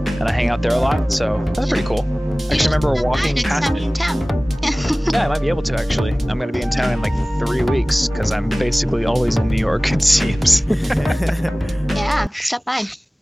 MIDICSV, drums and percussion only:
0, 0, Header, 1, 2, 480
1, 0, Start_track
1, 0, Key_signature, -2, "minor"
1, 0, Tempo, 422535
1, 1039, Time_signature, 4, 2, 24, 8
1, 13939, End_track
2, 0, Start_track
2, 0, Title_t, "Drums"
2, 79, Note_on_c, 9, 38, 117
2, 79, Note_on_c, 9, 39, 85
2, 192, Note_off_c, 9, 38, 0
2, 192, Note_off_c, 9, 39, 0
2, 318, Note_on_c, 9, 36, 98
2, 319, Note_on_c, 9, 42, 82
2, 431, Note_off_c, 9, 36, 0
2, 432, Note_off_c, 9, 42, 0
2, 463, Note_on_c, 9, 38, 35
2, 577, Note_off_c, 9, 38, 0
2, 798, Note_on_c, 9, 46, 98
2, 911, Note_off_c, 9, 46, 0
2, 939, Note_on_c, 9, 64, 87
2, 1038, Note_on_c, 9, 36, 114
2, 1052, Note_off_c, 9, 64, 0
2, 1152, Note_off_c, 9, 36, 0
2, 1280, Note_on_c, 9, 42, 80
2, 1394, Note_off_c, 9, 42, 0
2, 1666, Note_on_c, 9, 64, 96
2, 1758, Note_on_c, 9, 42, 82
2, 1779, Note_off_c, 9, 64, 0
2, 1872, Note_off_c, 9, 42, 0
2, 1999, Note_on_c, 9, 38, 113
2, 1999, Note_on_c, 9, 39, 88
2, 2112, Note_off_c, 9, 38, 0
2, 2112, Note_off_c, 9, 39, 0
2, 2239, Note_on_c, 9, 42, 85
2, 2353, Note_off_c, 9, 42, 0
2, 2630, Note_on_c, 9, 63, 57
2, 2718, Note_on_c, 9, 46, 100
2, 2743, Note_off_c, 9, 63, 0
2, 2832, Note_off_c, 9, 46, 0
2, 2863, Note_on_c, 9, 64, 92
2, 2946, Note_on_c, 9, 63, 61
2, 2958, Note_on_c, 9, 36, 115
2, 2976, Note_off_c, 9, 64, 0
2, 3060, Note_off_c, 9, 63, 0
2, 3072, Note_off_c, 9, 36, 0
2, 3102, Note_on_c, 9, 63, 80
2, 3103, Note_on_c, 9, 42, 37
2, 3199, Note_off_c, 9, 42, 0
2, 3199, Note_on_c, 9, 42, 82
2, 3216, Note_off_c, 9, 63, 0
2, 3312, Note_off_c, 9, 42, 0
2, 3575, Note_on_c, 9, 64, 93
2, 3678, Note_on_c, 9, 42, 83
2, 3689, Note_off_c, 9, 64, 0
2, 3792, Note_off_c, 9, 42, 0
2, 3919, Note_on_c, 9, 38, 115
2, 3919, Note_on_c, 9, 39, 95
2, 4032, Note_off_c, 9, 38, 0
2, 4032, Note_off_c, 9, 39, 0
2, 4158, Note_on_c, 9, 42, 86
2, 4159, Note_on_c, 9, 36, 102
2, 4160, Note_on_c, 9, 63, 61
2, 4271, Note_off_c, 9, 42, 0
2, 4273, Note_off_c, 9, 36, 0
2, 4274, Note_off_c, 9, 63, 0
2, 4303, Note_on_c, 9, 38, 36
2, 4416, Note_off_c, 9, 38, 0
2, 4638, Note_on_c, 9, 46, 99
2, 4752, Note_off_c, 9, 46, 0
2, 4780, Note_on_c, 9, 64, 88
2, 4879, Note_on_c, 9, 36, 121
2, 4894, Note_off_c, 9, 64, 0
2, 4992, Note_off_c, 9, 36, 0
2, 5119, Note_on_c, 9, 42, 82
2, 5233, Note_off_c, 9, 42, 0
2, 5502, Note_on_c, 9, 64, 104
2, 5598, Note_on_c, 9, 42, 85
2, 5615, Note_off_c, 9, 64, 0
2, 5712, Note_off_c, 9, 42, 0
2, 5838, Note_on_c, 9, 38, 122
2, 5838, Note_on_c, 9, 39, 92
2, 5952, Note_off_c, 9, 38, 0
2, 5952, Note_off_c, 9, 39, 0
2, 6079, Note_on_c, 9, 42, 85
2, 6193, Note_off_c, 9, 42, 0
2, 6455, Note_on_c, 9, 63, 59
2, 6560, Note_on_c, 9, 46, 94
2, 6569, Note_off_c, 9, 63, 0
2, 6673, Note_off_c, 9, 46, 0
2, 6700, Note_on_c, 9, 64, 104
2, 6799, Note_on_c, 9, 36, 126
2, 6813, Note_off_c, 9, 64, 0
2, 6913, Note_off_c, 9, 36, 0
2, 6943, Note_on_c, 9, 63, 92
2, 7041, Note_on_c, 9, 42, 81
2, 7057, Note_off_c, 9, 63, 0
2, 7154, Note_off_c, 9, 42, 0
2, 7428, Note_on_c, 9, 64, 96
2, 7521, Note_on_c, 9, 42, 82
2, 7542, Note_off_c, 9, 64, 0
2, 7634, Note_off_c, 9, 42, 0
2, 7762, Note_on_c, 9, 38, 126
2, 7762, Note_on_c, 9, 39, 97
2, 7875, Note_off_c, 9, 38, 0
2, 7875, Note_off_c, 9, 39, 0
2, 8000, Note_on_c, 9, 36, 105
2, 8001, Note_on_c, 9, 42, 84
2, 8113, Note_off_c, 9, 36, 0
2, 8115, Note_off_c, 9, 42, 0
2, 8145, Note_on_c, 9, 38, 38
2, 8258, Note_off_c, 9, 38, 0
2, 8480, Note_on_c, 9, 46, 91
2, 8594, Note_off_c, 9, 46, 0
2, 8624, Note_on_c, 9, 64, 99
2, 8720, Note_on_c, 9, 36, 127
2, 8738, Note_off_c, 9, 64, 0
2, 8833, Note_off_c, 9, 36, 0
2, 8960, Note_on_c, 9, 42, 78
2, 9074, Note_off_c, 9, 42, 0
2, 9345, Note_on_c, 9, 64, 98
2, 9440, Note_on_c, 9, 42, 81
2, 9459, Note_off_c, 9, 64, 0
2, 9553, Note_off_c, 9, 42, 0
2, 9680, Note_on_c, 9, 38, 127
2, 9680, Note_on_c, 9, 39, 97
2, 9793, Note_off_c, 9, 38, 0
2, 9793, Note_off_c, 9, 39, 0
2, 9919, Note_on_c, 9, 42, 80
2, 10033, Note_off_c, 9, 42, 0
2, 10304, Note_on_c, 9, 63, 71
2, 10400, Note_on_c, 9, 46, 93
2, 10418, Note_off_c, 9, 63, 0
2, 10513, Note_off_c, 9, 46, 0
2, 10540, Note_on_c, 9, 64, 95
2, 10639, Note_on_c, 9, 36, 124
2, 10654, Note_off_c, 9, 64, 0
2, 10753, Note_off_c, 9, 36, 0
2, 10791, Note_on_c, 9, 63, 86
2, 10879, Note_on_c, 9, 42, 74
2, 10905, Note_off_c, 9, 63, 0
2, 10993, Note_off_c, 9, 42, 0
2, 11255, Note_on_c, 9, 64, 93
2, 11263, Note_on_c, 9, 63, 71
2, 11359, Note_on_c, 9, 42, 78
2, 11369, Note_off_c, 9, 64, 0
2, 11376, Note_off_c, 9, 63, 0
2, 11473, Note_off_c, 9, 42, 0
2, 11597, Note_on_c, 9, 38, 127
2, 11597, Note_on_c, 9, 39, 90
2, 11711, Note_off_c, 9, 38, 0
2, 11711, Note_off_c, 9, 39, 0
2, 11836, Note_on_c, 9, 42, 79
2, 11838, Note_on_c, 9, 36, 107
2, 11949, Note_off_c, 9, 42, 0
2, 11951, Note_off_c, 9, 36, 0
2, 11982, Note_on_c, 9, 38, 39
2, 12095, Note_off_c, 9, 38, 0
2, 12317, Note_on_c, 9, 46, 95
2, 12430, Note_off_c, 9, 46, 0
2, 12457, Note_on_c, 9, 64, 94
2, 12558, Note_on_c, 9, 36, 118
2, 12571, Note_off_c, 9, 64, 0
2, 12672, Note_off_c, 9, 36, 0
2, 12798, Note_on_c, 9, 42, 74
2, 12912, Note_off_c, 9, 42, 0
2, 13185, Note_on_c, 9, 64, 90
2, 13279, Note_on_c, 9, 42, 79
2, 13299, Note_off_c, 9, 64, 0
2, 13393, Note_off_c, 9, 42, 0
2, 13518, Note_on_c, 9, 38, 123
2, 13518, Note_on_c, 9, 39, 86
2, 13632, Note_off_c, 9, 38, 0
2, 13632, Note_off_c, 9, 39, 0
2, 13760, Note_on_c, 9, 42, 80
2, 13874, Note_off_c, 9, 42, 0
2, 13939, End_track
0, 0, End_of_file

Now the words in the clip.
and I hang out there a lot. So that's pretty cool. I You should actually remember walking next past time it. you're in town. Yeah, I might be able to actually. I'm going to be in town in like three weeks because I'm basically always in New York. It seems. Yeah, stop by.